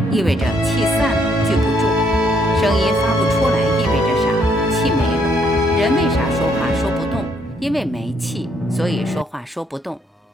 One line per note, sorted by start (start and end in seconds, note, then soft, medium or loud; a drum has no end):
0.00 0.42 F#1 medium
0.00 0.42 F#2 medium
0.00 0.38 A#3 medium
0.00 0.39 C#4 medium
0.13 taiko high medium
0.27 taiko low loud
0.39 4.95 A1 loud
0.39 4.95 A2 loud
0.39 4.94 C#3 loud
0.39 4.95 A3 medium
0.39 4.95 A3 loud
0.39 4.94 C#4 medium
0.39 1.52 C#4 loud
0.39 1.52 E4 loud
0.39 1.51 E5 loud
0.39 1.52 E5 loud
0.39 taiko loud
0.99 taiko medium
1.13 taiko low medium
1.42 taiko low medium
1.54 2.70 E4 loud
1.54 2.67 A4 loud
1.54 2.70 A5 loud
1.54 2.71 A5 loud
1.54 taiko medium
2.12 taiko medium
2.56 taiko low medium
2.69 3.83 A4 loud
2.69 3.83 C#5 loud
2.69 3.84 C#6 loud
2.69 3.85 C#6 loud
2.69 taiko loud
3.28 taiko medium
3.42 taiko low medium
3.70 taiko low medium
3.84 4.42 G4 loud
3.84 4.42 B4 loud
3.84 4.42 B5 loud
3.84 4.43 B5 loud
3.84 taiko loud
4.42 4.98 E4 loud
4.42 4.98 A4 loud
4.42 5.01 A5 loud
4.42 4.98 A5 loud
4.42 taiko medium
4.86 taiko low medium
4.98 7.28 E1 loud
4.98 7.28 E2 medium
4.98 7.23 B2 medium
4.98 7.24 B3 medium
4.98 7.28 B3 medium
4.98 7.24 E4 medium
4.98 6.11 E4 loud
4.98 6.13 G#4 loud
4.98 6.13 G#5 loud
4.98 6.15 G#5 loud
4.98 6.14 G#5 loud
4.98 taiko loud
5.43 taiko rim soft
5.56 taiko medium
5.71 taiko low medium
5.99 taiko low medium
6.13 7.25 A3 loud
6.13 7.25 C#4 loud
6.13 7.28 C#5 loud
6.13 7.00 C#5 loud
6.13 7.29 C#5 loud
6.13 taiko loud
6.57 taiko rim soft
6.70 taiko medium
7.13 taiko low medium
7.28 7.33 B2 soft
7.34 7.40 B2 soft
7.42 7.47 B2 soft
7.48 7.55 B2 soft
7.56 7.62 B2 medium
7.63 7.69 B2 soft
7.70 7.76 B2 medium
7.78 7.84 B2 medium
7.85 7.92 B2 soft
7.94 7.99 B2 medium
8.00 8.06 B2 medium
8.08 8.14 B2 medium
8.15 8.21 B2 medium
8.22 8.28 B2 medium
8.29 8.35 B2 medium
8.36 8.43 B2 medium
8.44 8.52 B2 medium
8.53 8.59 B2 medium
8.60 8.67 B2 medium
8.68 8.74 B2 medium
8.75 8.82 B2 medium
8.83 8.89 B2 loud
8.90 8.98 B2 loud
8.99 9.06 B2 loud
9.07 9.12 B2 loud
9.14 9.19 B2 medium